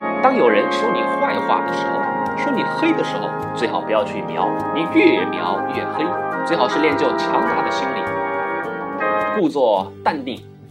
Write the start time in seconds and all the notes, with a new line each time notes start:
Already playing: A#1 A#2 F3 G#3 C#4 C#5
0.48 C5
1.26 A#4
2.05 D#1 D#2 D#3 G#3 C4 A#4
2.85 G#4
3.64 D#1 D#2 D#3 G3 A#3
4.42 G#1 G#2 C4 D#4 G#4
4.62 G#3
4.81 C4
5.01 G#3
5.19 D#3 G4
5.38 G#3 F4
5.57 C4 G4
5.76 G#3
5.95 C4 D#4 G#4
6.14 D#3 G4
6.33 C4 A#4
6.52 G#3 G#4
6.71 G1 G2 E4 G4 A#4
6.90 E3
7.09 A#3
7.28 C#4
7.47 C#3 G4 A#4 C#5
7.67 E3
7.86 A#3
8.05 C#4
8.44 E3
8.63 A#3
8.81 C#4
9.00 G#1 G#2 G#4 C5 D#5
9.20 G#3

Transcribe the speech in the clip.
当有人说你坏话的时候，说你黑的时候，最好不要去瞄，你越瞄越黑。最好是练就强大的心理，故作淡定，